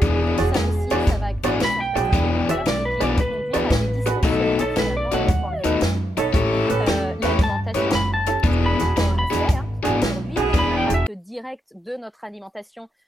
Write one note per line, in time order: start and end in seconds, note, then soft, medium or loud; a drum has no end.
0.00 0.31 E1 loud
0.00 0.38 E3 medium
0.00 0.38 B3 medium
0.00 0.37 D4 medium
0.00 0.70 D4 medium
0.00 0.70 E4 medium
0.00 1.07 G#4 loud
0.00 0.70 G#4 medium
0.00 0.37 G#4 medium
0.00 kick loud
0.00 closed hi-hat medium
0.37 0.53 E1 medium
0.37 0.47 F#4 medium
0.37 0.47 G#4 medium
0.37 0.47 D5 medium
0.37 muted overdriven electric guitar stroke medium
0.37 snare soft
0.37 closed hi-hat medium
0.54 0.85 E1 medium
0.54 muted overdriven electric guitar stroke soft
0.54 snare loud
0.54 closed hi-hat medium
0.90 1.05 E1 medium
0.90 1.08 E3 medium
0.90 1.08 B3 medium
0.90 1.08 D4 medium
0.90 1.00 F#4 medium
0.90 1.00 G#4 medium
0.90 1.08 G#4 loud
0.90 1.00 D5 medium
0.90 closed hi-hat medium
1.07 1.36 G#1 medium
1.07 muted overdriven electric guitar stroke soft
1.07 kick loud
1.07 snare soft
1.07 closed hi-hat medium
1.43 1.57 G#1 medium
1.43 1.60 E3 medium
1.43 1.60 B3 medium
1.43 1.61 D4 loud
1.43 1.53 F#4 medium
1.43 1.61 G#4 loud
1.43 1.52 G#4 medium
1.43 1.53 D5 medium
1.43 closed hi-hat medium
1.60 1.90 B1 medium
1.60 muted overdriven electric guitar stroke soft
1.60 snare loud
1.60 closed hi-hat medium
1.65 1.80 B5 medium
1.80 2.47 G5 medium
1.95 2.10 B1 medium
1.95 2.55 D4 medium
1.95 2.56 E4 medium
1.95 2.04 F#4 medium
1.95 2.04 G#4 medium
1.95 2.56 G#4 medium
1.95 2.04 D5 medium
1.95 muted overdriven electric guitar stroke medium
1.95 closed hi-hat medium
2.13 2.42 E1 medium
2.13 2.49 E3 medium
2.13 2.49 B3 medium
2.13 2.48 D4 loud
2.13 2.48 G#4 medium
2.13 kick loud
2.13 closed hi-hat medium
2.49 2.63 E1 medium
2.49 2.57 F#4 medium
2.49 2.57 G#4 medium
2.49 2.58 D5 medium
2.49 2.67 E5 medium
2.49 muted overdriven electric guitar stroke soft
2.49 closed hi-hat medium
2.65 2.95 B1 medium
2.65 2.84 D5 medium
2.65 muted overdriven electric guitar stroke soft
2.65 snare loud
2.65 closed hi-hat medium
2.85 3.01 B4 medium
3.00 3.16 B1 medium
3.00 3.18 E3 medium
3.00 3.17 B3 medium
3.00 3.18 D4 loud
3.00 3.09 F#4 medium
3.00 3.09 G#4 medium
3.00 3.18 G#4 loud
3.00 3.10 D5 medium
3.00 3.19 D5 medium
3.00 closed hi-hat medium
3.17 3.47 D2 medium
3.17 4.22 B4 medium
3.17 muted overdriven electric guitar stroke soft
3.17 kick loud
3.17 closed hi-hat medium
3.53 3.69 D2 medium
3.53 3.70 E3 medium
3.53 3.71 B3 medium
3.53 3.71 D4 medium
3.53 3.62 F#4 medium
3.53 3.62 G#4 medium
3.53 3.71 G#4 loud
3.53 3.62 D5 medium
3.53 closed hi-hat medium
3.70 4.13 A1 medium
3.70 muted overdriven electric guitar stroke soft
3.70 kick medium
3.70 snare loud
3.70 closed hi-hat medium
4.06 4.15 F#4 medium
4.06 4.15 G#4 medium
4.06 4.15 B4 loud
4.06 muted overdriven electric guitar stroke soft
4.06 closed hi-hat medium
4.22 4.52 B1 loud
4.22 4.59 B2 medium
4.22 4.60 A3 medium
4.22 4.90 B3 medium
4.22 4.91 D#4 medium
4.22 4.59 D#4 medium
4.22 4.59 F#4 medium
4.22 4.91 A4 loud
4.22 kick loud
4.22 snare soft
4.22 closed hi-hat medium
4.59 4.73 B1 medium
4.59 4.68 D#4 medium
4.59 4.68 A4 medium
4.59 4.77 A4 loud
4.59 4.68 C#5 medium
4.59 muted overdriven electric guitar stroke soft
4.59 closed hi-hat medium
4.76 5.06 B1 medium
4.76 4.95 B4 medium
4.76 muted overdriven electric guitar stroke soft
4.76 snare loud
4.76 closed hi-hat medium
4.97 5.12 D5 medium
5.11 5.26 B1 medium
5.11 5.27 B2 medium
5.11 5.28 A3 loud
5.11 5.28 D#4 medium
5.11 5.21 D#4 medium
5.11 5.28 F#4 medium
5.11 5.21 A4 medium
5.11 5.21 C#5 medium
5.11 5.64 F#5 medium
5.11 closed hi-hat medium
5.28 5.58 D#2 medium
5.28 muted overdriven electric guitar stroke soft
5.28 kick loud
5.28 closed hi-hat medium
5.64 5.78 D#2 medium
5.64 5.80 B2 medium
5.64 5.81 A3 medium
5.64 5.81 D#4 medium
5.64 5.73 D#4 medium
5.64 5.81 F#4 medium
5.64 5.73 A4 medium
5.64 5.73 B4 medium
5.64 closed hi-hat medium
5.81 6.11 F#2 medium
5.81 muted overdriven electric guitar stroke soft
5.81 snare loud
5.81 closed hi-hat medium
6.17 6.31 B1 medium
6.17 6.34 B3 medium
6.17 6.34 D#4 medium
6.17 6.26 D#4 medium
6.17 6.33 A4 loud
6.17 6.26 A4 medium
6.17 6.26 C#5 loud
6.17 muted overdriven electric guitar stroke medium
6.17 closed hi-hat medium
6.33 6.63 A1 medium
6.33 6.69 A3 medium
6.33 7.26 C#4 medium
6.33 6.69 E4 medium
6.33 6.69 G4 medium
6.33 7.26 G4 medium
6.33 7.26 A4 loud
6.33 6.68 C#5 medium
6.33 kick loud
6.33 closed hi-hat medium
6.70 6.84 A1 medium
6.70 6.79 C#4 medium
6.70 6.79 G4 medium
6.70 6.79 B4 medium
6.70 muted overdriven electric guitar stroke soft
6.70 closed hi-hat medium
6.86 7.16 E2 medium
6.86 muted overdriven electric guitar stroke soft
6.86 snare loud
6.86 closed hi-hat medium
7.22 7.36 E2 medium
7.22 7.39 A3 medium
7.22 7.31 C#4 medium
7.22 7.40 E4 medium
7.22 7.40 G4 loud
7.22 7.31 G4 medium
7.22 7.31 B4 loud
7.22 7.39 C#5 medium
7.22 snare soft
7.22 closed hi-hat medium
7.39 7.68 G2 medium
7.39 muted overdriven electric guitar stroke soft
7.39 kick loud
7.39 snare soft
7.39 closed hi-hat medium
7.44 7.59 A5 medium
7.74 7.89 G2 medium
7.74 7.91 A3 medium
7.74 7.84 C#4 medium
7.74 7.91 E4 medium
7.74 7.91 G4 medium
7.74 7.84 G4 medium
7.74 7.84 B4 medium
7.74 7.92 C#5 medium
7.74 closed hi-hat medium
7.90 8.35 F#1 medium
7.90 muted overdriven electric guitar stroke soft
7.90 snare loud
7.90 closed hi-hat medium
7.95 8.11 B5 medium
8.14 8.46 A5 medium
8.26 8.36 C#4 medium
8.26 8.36 G4 medium
8.26 8.36 A4 medium
8.26 muted overdriven electric guitar stroke medium
8.26 closed hi-hat medium
8.43 8.73 E1 loud
8.43 8.80 E3 medium
8.43 8.79 B3 medium
8.43 9.11 D4 medium
8.43 8.79 D4 medium
8.43 9.11 E4 medium
8.43 9.11 G#4 medium
8.43 8.78 G#4 medium
8.43 kick loud
8.43 closed hi-hat medium
8.66 9.15 B5 medium
8.79 8.94 E1 medium
8.79 8.88 D4 medium
8.79 8.89 F#4 medium
8.79 8.89 G#4 medium
8.79 muted overdriven electric guitar stroke medium
8.79 snare soft
8.79 closed hi-hat medium
8.96 9.26 E1 medium
8.96 muted overdriven electric guitar stroke soft
8.96 snare loud
8.96 closed hi-hat medium
9.19 9.45 B5 medium
9.31 9.46 E1 medium
9.31 9.47 E3 medium
9.31 9.48 B3 medium
9.31 9.47 D4 medium
9.31 9.41 D4 medium
9.31 9.41 F#4 medium
9.31 9.48 G#4 loud
9.31 9.41 G#4 medium
9.31 closed hi-hat medium
9.48 9.78 G#1 medium
9.48 muted overdriven electric guitar stroke soft
9.48 kick loud
9.48 closed hi-hat medium
9.83 9.99 G#1 medium
9.83 10.01 E3 medium
9.83 10.01 B3 medium
9.83 10.01 D4 medium
9.83 9.93 D4 medium
9.83 9.93 F#4 medium
9.83 10.01 G#4 medium
9.83 9.93 G#4 loud
9.83 closed hi-hat medium
10.01 10.31 B1 medium
10.01 muted overdriven electric guitar stroke soft
10.01 snare loud
10.01 closed hi-hat medium
10.36 10.51 B1 medium
10.36 10.46 D4 medium
10.36 10.97 D4 medium
10.36 10.97 E4 medium
10.36 10.46 F#4 medium
10.36 10.46 G#4 loud
10.36 10.97 G#4 loud
10.36 muted overdriven electric guitar stroke soft
10.36 closed hi-hat medium
10.53 10.83 E1 medium
10.53 10.90 E3 medium
10.53 10.89 B3 medium
10.53 10.89 D4 medium
10.53 10.88 G#4 medium
10.53 kick loud
10.53 snare soft
10.53 closed hi-hat medium
10.59 10.74 B5 loud
10.77 10.92 G5 medium
10.89 11.04 E1 medium
10.89 10.99 D4 medium
10.89 10.98 F#4 medium
10.89 10.99 G#4 medium
10.89 muted overdriven electric guitar stroke soft
10.89 closed hi-hat medium
10.94 11.07 E5 medium